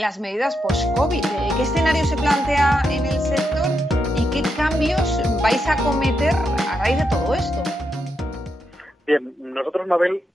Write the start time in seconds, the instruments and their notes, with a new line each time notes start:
0.44 soft synth lead D#5
0.69 fm bass A#1, tine electric piano G#3 C#4 F4 A#4, clean electric guitar C#4 F4 G#4, soft synth lead F5, kick, closed hi-hat, tambourine
0.84 muted clean electric guitar stroke, closed hi-hat
0.96 fm bass A#1, muted clean electric guitar stroke, kick, closed hi-hat, tambourine
1.10 clean electric guitar C#4 F4 G#4, soft synth lead G#5, closed hi-hat, tambourine
1.23 muted clean electric guitar stroke, snare, clap, closed hi-hat, tambourine
1.37 fm bass A#1, clean electric guitar C#4 F4 G#4
1.49 fm bass G#1, tine electric piano G#3 C4 G4 A#4, clean electric guitar A#3 C4 G#4, soft synth lead A#5, closed hi-hat, tambourine
1.64 muted clean electric guitar stroke, closed hi-hat, tambourine
1.76 clean electric guitar A#3 C4 G4, kick, closed hi-hat
1.90 fm bass D#2, muted clean electric guitar stroke, tambourine
2.03 muted clean electric guitar stroke, kick, closed hi-hat, tambourine
2.17 fm bass C2, clean electric guitar A#3 C4 G4, soft synth lead G#5, closed hi-hat, tambourine
2.30 muted clean electric guitar stroke, snare, clap, closed hi-hat, tambourine
2.44 fm bass G#1, muted clean electric guitar stroke
2.57 fm bass D#2, clean electric guitar A#3 C4 G4, soft synth lead G5, closed hi-hat, tambourine
2.71 fm bass D2, muted clean electric guitar stroke, kick, closed hi-hat
2.84 fm bass C#2, tine electric piano F3 C#4 D#4 C5, clean electric guitar F3 C4 D#4, soft synth lead D#5, kick, closed hi-hat, tambourine
2.98 muted clean electric guitar stroke, closed hi-hat
3.11 fm bass C#2, muted clean electric guitar stroke, kick, closed hi-hat, tambourine
3.25 clean electric guitar F3 C4 D#4, closed hi-hat
3.37 muted clean electric guitar stroke, snare, clap, closed hi-hat, tambourine
3.51 fm bass C#2, clean electric guitar F3 C4 D#4
3.64 fm bass C#3, clean electric guitar F3 C4 F4, closed hi-hat, tambourine
3.78 muted clean electric guitar stroke, closed hi-hat
3.90 fm bass B1, tine electric piano F#3 B3 D#4 A#4, clean electric guitar F#3 A#3 D#4, kick, closed hi-hat
4.04 fm bass A#1, muted clean electric guitar stroke, tambourine
4.17 muted clean electric guitar stroke, kick, closed hi-hat, tambourine
4.32 fm bass F#1, clean electric guitar F#3 A#3 D#4, closed hi-hat, tambourine
4.44 muted clean electric guitar stroke, snare, clap, closed hi-hat, tambourine
4.58 fm bass A#1, muted clean electric guitar stroke
4.71 fm bass C2, clean electric guitar F#3 A#3 D#4, soft synth lead D#5, closed hi-hat, tambourine
4.85 fm bass B1, muted clean electric guitar stroke, closed hi-hat, tambourine
4.98 fm bass A#1, tine electric piano G#3 C#4 F4 A#4, clean electric guitar C#4 F4 G#4, soft synth lead F5, kick, closed hi-hat, tambourine
5.12 muted clean electric guitar stroke, closed hi-hat
5.24 fm bass A#1, muted clean electric guitar stroke, kick, closed hi-hat, tambourine
5.38 clean electric guitar C#4 F4 G#4, soft synth lead G#5, closed hi-hat, tambourine
5.50 muted clean electric guitar stroke, snare, clap, closed hi-hat, tambourine
5.65 fm bass A#1, clean electric guitar C#4 F4 G#4
5.78 fm bass G#1, tine electric piano G#3 C4 G4 A#4, clean electric guitar A#3 C4 G#4, soft synth lead A#5, closed hi-hat, tambourine
5.92 muted clean electric guitar stroke, closed hi-hat, tambourine
6.04 clean electric guitar A#3 C4 G4, kick, closed hi-hat
6.18 fm bass D#2, muted clean electric guitar stroke, tambourine
6.31 muted clean electric guitar stroke, kick, closed hi-hat, tambourine
6.46 fm bass C2, clean electric guitar A#3 C4 G4, soft synth lead G#5, closed hi-hat, tambourine
6.58 snare, clap, closed hi-hat, tambourine
6.73 fm bass G#1, muted clean electric guitar stroke
6.84 fm bass D#2, clean electric guitar A#3 C4 G4, soft synth lead G5, closed hi-hat, tambourine
6.99 fm bass D2, muted clean electric guitar stroke, kick, closed hi-hat
7.12 fm bass C#2, tine electric piano F3 C#4 D#4 C5, clean electric guitar F3 C4 D#4, soft synth lead F5, kick, closed hi-hat, tambourine
7.26 muted clean electric guitar stroke, closed hi-hat
7.38 fm bass C#2, muted clean electric guitar stroke, kick, closed hi-hat, tambourine
7.52 clean electric guitar F3 C4 D#4, closed hi-hat, tambourine
7.65 snare, clap, closed hi-hat, tambourine
7.80 fm bass C#2, clean electric guitar F3 C4 D#4, closed hi-hat
7.92 fm bass C#3, clean electric guitar F3 C4 F4, closed hi-hat, tambourine
8.06 muted clean electric guitar stroke, closed hi-hat, tambourine
8.19 fm bass B1, tine electric piano F#3 B3 D#4 A#4, clean electric guitar F#3 A#3 D#4, kick, closed hi-hat
8.32 fm bass A#1, muted clean electric guitar stroke, tambourine
8.46 tine electric piano D#5, kick, closed hi-hat, tambourine
8.60 fm bass F#1, clean electric guitar F#3 A#3 D#4, closed hi-hat, tambourine
8.72 fm bass F1, tine electric piano F3 C4 D#4 A#4 F5, muted clean electric guitar stroke, snare, clap, closed hi-hat, tambourine
8.87 fm bass A#1, closed hi-hat
8.99 fm bass G1, clean electric guitar F3 A#3 D#4, tine electric piano A#5, closed hi-hat, tambourine
9.13 fm bass F#1, muted clean electric guitar stroke, closed hi-hat, tambourine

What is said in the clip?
las medidas post-COVID. Eh, ¿Qué escenario se plantea en el sector y qué cambios vais a cometer a raíz de todo esto? Bien, nosotros, Mabel,